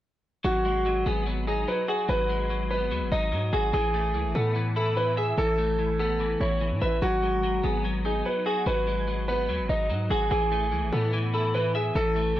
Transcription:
0.44 G#1 F#3 F#4
0.65 G#3
0.86 F#3
1.06 G#1 B3 G#4
1.27 F#3
1.47 D#4 G#4
1.68 F#3 B4
1.88 F#4 G#4
2.09 G#1 F#3 B4
2.29 G#3
2.50 F#3
2.71 B3 B4
2.91 D#2 F#3
3.01 G#1
3.12 G#1 D#4 D#5
3.32 G#2 F#3
3.53 G#1 F#4 G#4
3.73 A1 E3 G#4
3.94 A3
4.14 C#2 E3
4.25 A1
4.35 A2 B3 A4
4.56 E3
4.76 E4 A4
4.97 E3 B4
5.17 G#4 E5
5.38 A1 E3 A4
5.58 A3
5.79 E3
5.99 B3 A4
6.20 E3
6.41 A1 E4 C#5
6.61 E3
6.71 A2
6.82 A1 B4 E5
7.02 G#1 F#3 F#4
7.23 G#3
7.43 F#3
7.63 G#1 B3 G#4
7.84 F#3
8.05 D#4 G#4
8.25 F#3 B4
8.46 F#4 G#4
8.66 G#1 F#3 B4
8.87 G#3
9.08 F#3
9.28 B3 B4
9.49 D#2 F#3
9.59 G#1
9.69 G#1 D#4 D#5
9.90 G#2 F#3
10.10 G#1 F#4 G#4
10.31 A1 E3 G#4
10.52 A3
10.72 C#2 E3
10.82 A1
10.93 A2 B3 A4
11.13 E3
11.34 E4 A4
11.54 E3 B4
11.75 G#4 E5
11.95 A1 E3 A4
12.16 A3
12.36 E3

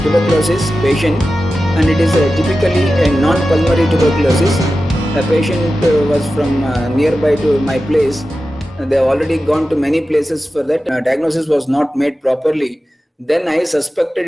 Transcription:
Already playing: G#2 D#3 F#3 B3
0.00 G#4
0.27 G#1 G#2 D#3 F#4, snare, closed hi-hat
0.59 G#1 G#2 D#3 F#3, closed hi-hat
0.90 G#1 G#2 D#3, closed hi-hat
1.20 F#1 F#2 F#3 C#4 E4 A#4, kick, closed hi-hat
1.50 F#1 E3, closed hi-hat
1.54 F#3 C#4 A#4
1.82 F#2 F#3 A#3 C#4 C#5, kick, closed hi-hat
2.11 F#1 C#3 F#3 C#4, snare, closed hi-hat
2.17 C#5
2.41 F#1 E3 F#3, closed hi-hat
2.46 C#4 D#5
2.72 F#1 C#3 F#3 C#4, closed hi-hat
2.78 C#5
3.05 F#1 F#2 F#3 C#4 E4, kick, closed hi-hat
3.34 F#1 E3 F#3 C#4, closed hi-hat
3.41 C#5
3.66 F#2 F#3 A#3 C#4, kick, closed hi-hat
3.72 B4
3.97 F#1 C#3 F#3 C#4, snare
4.03 A#4
4.27 F#1 E3 F#3 C#4, snare
4.44 snare
4.57 F#1 C#3 F#3 C#4, snare
4.89 G#1 G#2 D#3 F#3, kick, crash
4.93 B3 D#4 B4
5.20 G#1 F#3, closed hi-hat
5.51 G#1 D#4, closed hi-hat
5.82 G#1 F#3, snare, closed hi-hat
6.12 G#1 D#3, closed hi-hat
6.43 G#1 D#3 F#3 B3 D#4 B4, closed hi-hat
6.48 G#2
6.75 G#1 G#2 D#3 F#3 B3 D#4 B4, kick, closed hi-hat
7.05 G#1 F#3, closed hi-hat
7.36 G#1 D#4, closed hi-hat
7.67 G#1 F#3, snare, closed hi-hat
7.98 G#1 D#3, closed hi-hat
8.29 C#2 F#3 B3 D#4 B4, closed hi-hat
8.33 G#2 D#3
8.61 F#1 F#2, kick, closed hi-hat
8.91 F#1 E3, closed hi-hat
9.22 F#1 C#4, closed hi-hat
9.53 F#1 E3, snare, closed hi-hat
9.83 F#1 C#3, closed hi-hat
10.15 F#1 E3, closed hi-hat
10.46 F#1 F#2, kick, closed hi-hat
10.76 F#1 E3, closed hi-hat
11.07 F#1 C#4, closed hi-hat
11.38 F#1 E3, snare, closed hi-hat
11.69 F#1 C#3, closed hi-hat
12.00 F#1 E3, closed hi-hat

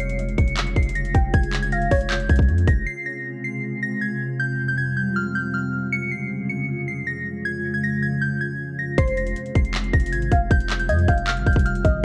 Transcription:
Already playing: F1 C#3 G#3 F4 C#5
0.00 C7, closed hi-hat
0.10 closed hi-hat
0.19 closed hi-hat
0.29 closed hi-hat
0.38 F1 C#7, kick, closed hi-hat
0.48 closed hi-hat
0.57 clap, closed hi-hat
0.67 closed hi-hat
0.76 F1 C7, kick, closed hi-hat
0.83 closed hi-hat
0.89 closed hi-hat
0.95 A#6, closed hi-hat
1.05 closed hi-hat
1.15 F1 G5, kick, closed hi-hat
1.34 F1 G#6, kick, closed hi-hat
1.43 closed hi-hat
1.53 clap, closed hi-hat
1.62 G#6, closed hi-hat
1.72 F5 A#6, closed hi-hat
1.81 closed hi-hat
1.91 F1 C#5 G#6, kick, closed hi-hat, open hi-hat
2.01 closed hi-hat
2.10 G6, clap, closed hi-hat
2.20 closed hi-hat
2.29 C2 G#6, kick, closed hi-hat
2.36 kick, closed hi-hat
2.42 closed hi-hat
2.48 F2, closed hi-hat
2.58 closed hi-hat
2.67 F1 A#6, kick, closed hi-hat
2.86 C3 G#3 F4 C7
3.06 A#6
3.44 C7
3.82 A#6
4.01 G#6
4.39 F2 C3 G3 G6
4.68 G6
4.78 G#6
4.97 G6
5.16 F6
5.35 G6
5.54 F6
5.92 C#3 G#3 C#7
6.11 C7
6.49 C#7
6.88 C7
7.07 A#6
7.45 G#6
7.74 G#6
7.83 A#6
8.02 G#6
8.21 G6
8.41 G#6
8.79 A#6
8.98 F1 C3 F4 C5 C7, kick, closed hi-hat
9.08 closed hi-hat
9.17 A#6, closed hi-hat
9.27 closed hi-hat
9.36 closed hi-hat
9.46 closed hi-hat
9.55 F1 C7, kick, closed hi-hat
9.65 closed hi-hat
9.74 clap, closed hi-hat
9.84 closed hi-hat
9.94 F1 A#6, kick, closed hi-hat
10.00 closed hi-hat
10.06 closed hi-hat
10.13 G#1 G#6, closed hi-hat
10.22 closed hi-hat
10.32 F1 F5, kick, closed hi-hat
10.51 F1 G3 G6, kick, closed hi-hat
10.61 closed hi-hat
10.70 clap, closed hi-hat
10.80 G6, closed hi-hat
10.89 F2 D#5 G#6, closed hi-hat
10.99 closed hi-hat
11.08 F1 F5 G6, kick, closed hi-hat
11.18 closed hi-hat
11.27 F6, clap, closed hi-hat
11.37 G#1, closed hi-hat
11.46 F1 G6, kick, closed hi-hat
11.53 kick, closed hi-hat
11.59 closed hi-hat
11.66 F6, closed hi-hat
11.75 closed hi-hat
11.85 G#1 D#5, kick, closed hi-hat

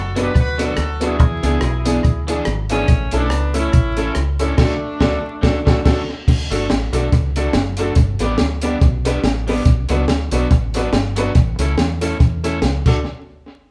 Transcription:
Already playing: F#1 F#4 A4
0.15 F#3 B3 D4 F#4 B4, closed hi-hat
0.21 G4 B4
0.35 D2 F#4 B4, kick, closed hi-hat
0.58 F#3 B3 D4 F#4 B4, closed hi-hat
0.62 F#4 A4
0.77 D2, cross-stick, closed hi-hat
1.01 F#3 B3 D4 F#4 B4, closed hi-hat
1.06 E4 G#4
1.20 E2, kick, closed hi-hat
1.43 C#2 E3 B3 D4 E4 G#4, closed hi-hat
1.61 B1, cross-stick, closed hi-hat
1.85 E3 B3 D4 E4 G#4, closed hi-hat
2.05 D2, kick, closed hi-hat
2.27 E3 B3 D4 E4 G#4, closed hi-hat
2.45 G#1, cross-stick, closed hi-hat
2.69 E3 A3 B3 C#4 D4 E4 G#4, closed hi-hat
2.88 A1, kick, closed hi-hat
3.11 B1 A3 B3 C#4 D4 E4 A4, closed hi-hat
3.30 C#2, cross-stick, closed hi-hat
3.54 A3 C#4 E4 A4, closed hi-hat
3.73 A1, kick, closed hi-hat
3.97 A3 C#4 E4 A4, closed hi-hat
4.15 C#2, cross-stick, closed hi-hat
4.39 A3 C#4 D4 E4 A4, closed hi-hat
4.58 D2 A3 D4 F#4 A4, kick, snare, crash
5.01 D2 A3 D4 F#4 A4, kick, snare
5.41 D2 A3 D4 F#4 A4, kick, snare
5.66 D2 A3 D4 F#4 A4, kick, snare
5.84 D2 A3 D4 F#4 A4, kick, snare, crash
6.28 D2, kick, crash
6.51 G1 A3 D4 F#4 A4, closed hi-hat
6.70 A1, snare, closed hi-hat
6.93 B1 A3 D4 F#4 A4, closed hi-hat
7.12 C#2, kick, closed hi-hat
7.36 A3 D4 F#4 A4, closed hi-hat
7.53 F#1, snare, closed hi-hat
7.77 A3 D4 F#4 A4, closed hi-hat
7.95 G1, kick, closed hi-hat
8.19 A1 G3 B3 D4 G4 B4, closed hi-hat
8.38 D2, snare, closed hi-hat
8.62 G3 B3 D4 G4 B4, closed hi-hat
8.81 B1, kick, closed hi-hat
9.05 G3 B3 D4 G4 B4, closed hi-hat
9.23 A1, snare, closed hi-hat
9.47 G3 B3 D4 G4 B4, open hi-hat
9.65 B1, kick, closed hi-hat
9.89 C#2 F#3 B3 D4 F#4 B4, closed hi-hat
10.08 D2, snare, closed hi-hat
10.31 B1 F#3 B3 D4 F#4 B4, closed hi-hat
10.51 A1, kick, closed hi-hat
10.74 F#3 B3 D4 F#4 B4, closed hi-hat
10.93 G1, snare, closed hi-hat
11.16 F#3 B3 D4 F#4 B4, closed hi-hat
11.35 A1, kick, closed hi-hat
11.59 C#2 A3 C#4 E4 A4, closed hi-hat
11.77 E2, snare, closed hi-hat
12.01 A3 C#4 E4 A4, closed hi-hat
12.20 E2, kick, closed hi-hat
12.44 A3 C#4 E4 A4, closed hi-hat
12.62 C#2, snare, closed hi-hat
12.86 D2 A3 D4 F#4 A4, kick, crash

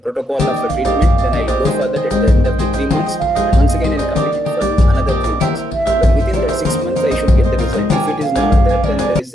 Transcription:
0.39 D#3 A#3 D4 G4 D5 D#5 G5, pandeiro, shaker, surdo
0.56 G4 D5 D#5, pandeiro, shaker
0.69 F5, muted cavaquinho stroke, pandeiro, shaker, surdo
0.85 A#3 G4 D5 D#5, pandeiro, shaker, surdo
1.02 A#2, pandeiro, shaker, surdo
1.18 G4 D5 D#5, pandeiro, shaker
1.33 A#3 D4 G4 D5 D#5, pandeiro
1.48 G4 C5 D5 D#5, pandeiro, shaker, surdo
1.65 D#3 G#3 C4 G4 G#4 C5 D#5 G5, pandeiro, shaker, surdo
1.81 muted cavaquinho stroke, pandeiro, shaker
1.96 G#4 C5 D#5 G5, pandeiro
2.11 G#3 C4 G4 C5 D#5 G5, pandeiro, shaker, surdo
2.28 D#3, pandeiro, shaker, surdo
2.44 C5 D#5 G5, pandeiro, shaker
2.58 G#3 C4 G4 G#4 C5 D#5 G5, pandeiro, shaker
2.74 C5 D#5 G5, pandeiro, shaker, surdo
2.90 F3 G#3 D#4 F4 G4 G#4 C5 D#5 G5, pandeiro, shaker, surdo
3.06 G#4 C5 D#5, pandeiro, shaker
3.19 F5, muted cavaquinho stroke, pandeiro, surdo
3.35 G#3 D#4 G4 G#4 C5 D#5, pandeiro, shaker, surdo
3.53 C3, pandeiro, shaker, surdo
3.69 G#4 C5 D#5, pandeiro, shaker
3.82 G#3 D#4 F4 G4 G#4 C5 D#5, pandeiro
3.96 G#4 C5 D5 D#5, pandeiro, shaker, surdo
4.15 D#3 A#3 D4 G4 D5 D#5, pandeiro, shaker, surdo
4.31 muted cavaquinho stroke, pandeiro, shaker
4.45 D4 G4 D5 D#5, pandeiro
4.60 A#3 D4 G4 D5, pandeiro, shaker, surdo
4.78 A#2, pandeiro, shaker, surdo
4.93 G4 D5 D#5, pandeiro, shaker
5.08 A#3 D4 G4 D5 D#5, pandeiro
5.23 G4 D5 D#5, pandeiro, shaker, surdo
5.40 E3 A#3 C4 E4 G4 A#4 C5 E5 G5, pandeiro, shaker, surdo
5.56 A#4 C5 E5, pandeiro, shaker
5.71 E5, muted cavaquinho stroke, pandeiro, surdo
5.85 A#3 C4 G4 A#4 C5 E5, pandeiro, shaker, surdo
6.03 E3, pandeiro, shaker, surdo
6.19 A#4 C5 E5, pandeiro, shaker
6.33 A#3 C4 E4 G4 A#4 C5 D5 E5, pandeiro, shaker
6.48 A#4 C5 E5, pandeiro, shaker, surdo
6.65 F2 D#3 A#3 C4 F4 A#4 C5 D#5, pandeiro, shaker, surdo
6.81 muted cavaquinho stroke, pandeiro, shaker
6.95 F4 A#4 C5 D#5, pandeiro, shaker
7.11 D#3 A#3 C4 A#4 C5 D#5, pandeiro, shaker, surdo
7.28 C3, pandeiro, shaker, surdo
7.43 D#3 A#3 C4 A#4 C5 D#5, pandeiro, shaker
7.58 F4 A#4 C5 D#5, pandeiro, shaker
7.73 F3 G#3 D4 A#4 C5 D#5, pandeiro, shaker, surdo
7.90 A#2 D4 A#4 D5 G5 G#5, pandeiro, shaker, surdo
8.06 A#4 D5 G#5, pandeiro, shaker
8.21 F5, muted cavaquinho stroke, pandeiro, shaker
8.36 F3 G#3 D4 A#4 D5 G#5, pandeiro, shaker, surdo
8.52 F2, pandeiro, shaker, surdo
8.69 A#4 D5 G#5, pandeiro, shaker
8.83 F3 G#3 D4 A#4 D5 G#5, pandeiro
8.99 A#4 D5 G#5, pandeiro, shaker, surdo
9.15 A#2 F3 G#3 D4 A#4, pandeiro, shaker, surdo

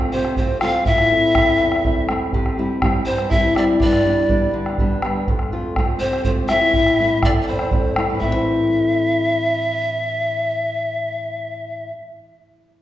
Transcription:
Already playing: A3 C4 D4 F4
0.12 C3 C4 C5
0.25 bombo rim
0.37 A3 C4 F4 C5, bombo low
0.61 A3 C4 F4 F5, bombo rim
0.86 A2 E4 E5, bombo low
0.98 bombo rim
1.11 A3 C4 E4
1.22 bombo rim
1.34 A3 C4 E4, bombo rim, bombo low
1.47 bombo rim
1.60 E2
1.72 bombo rim
1.84 A3 C4 E4, bombo low
2.09 A3 C4 E4, bombo rim
2.33 C3, bombo low
2.46 bombo rim
2.58 G3 C4 E4
2.82 G3 C4 E4, bombo rim, bombo low
2.95 bombo rim
3.06 G2 C4 C5
3.18 bombo rim
3.30 G3 C4 E4 E5, bombo low
3.55 G3 C4 D4 E4 D5, bombo rim
3.80 G2 D4 D5, bombo low
3.93 bombo rim
4.04 G3 B3 D4
4.29 G3 B3 D4, bombo low
4.42 bombo rim
4.54 D3
4.66 bombo rim
4.78 G3 B3 D4, bombo low
5.02 G3 B3 D4, bombo rim
5.27 F2, bombo low
5.39 bombo rim
5.52 A3 C4 F4
5.76 A3 C4 F4, bombo rim, bombo low
5.89 bombo rim
5.99 C3 C4 C5
6.13 bombo rim
6.23 A3 C4 F4 C5, bombo low
6.49 A3 C4 E4 F4 E5, bombo rim
6.74 A2, bombo rim, bombo low
6.86 bombo rim
7.00 A3 C4 E4
7.23 A3 C4 D4 E4 D5, bombo rim, bombo low
7.41 D4 D5
7.47 E2 C4 C5, bombo rim
7.59 bombo rim
7.71 A3 C4 E4, bombo low
7.96 A3 C4 E4, bombo rim
8.10 A2
8.15 E3
8.20 A3 E4 E5, bombo low
8.25 C4
8.30 E4
8.35 C5

